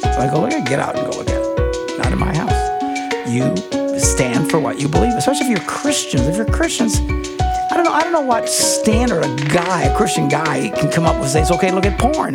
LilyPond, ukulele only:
\new Staff \with { instrumentName = "Ukulele" } { \time 4/4 \key e \lydian \tempo 4 = 98 gis'8 e'8 b'8 fis'8 e'8 fis'8 e'8 fis'8 | gis'8 cis'8 ais'8 fis'8 cis'8 fis'8 cis'8 fis'8 | a'8 d'4 fis'8 d'8 fis'8 d'8 fis'8 | r8 dis'8 b'8 fis'8 dis'8 fis'8 dis'8 fis'8 |
gis'8 e'8 b'8 fis'8 e'8 fis'8 e'8 fis'8 | }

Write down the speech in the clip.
want to go look at it? Get out and go look at it. Not in my house. You stand for what you believe, especially if you're Christians. If you're Christians, I don't know. I don't know what standard a guy, a Christian guy, can come up with. Say it's okay to look at porn.